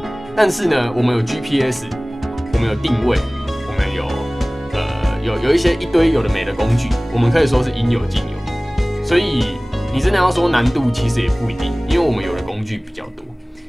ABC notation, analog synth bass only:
X:1
M:4/4
L:1/16
Q:1/4=96
K:C#m
V:1 name="Analog synth bass" clef=bass
z16 | C,,3 B,,, C,,4 C,,6 G,,,2 | A,,,6 A,,,4 A,,,6 | G,,,3 F,,, G,,,4 G,,,6 G,,,2 |
^A,,,6 A,,,4 A,,,6 |]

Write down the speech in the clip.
但是呢，我们有 GPS，我们有定位，我们有呃有有一些一堆有的没的工具，我们可以说是应有尽有。所以你真的要说难度，其实也不一定，因为我们有的工具比较多。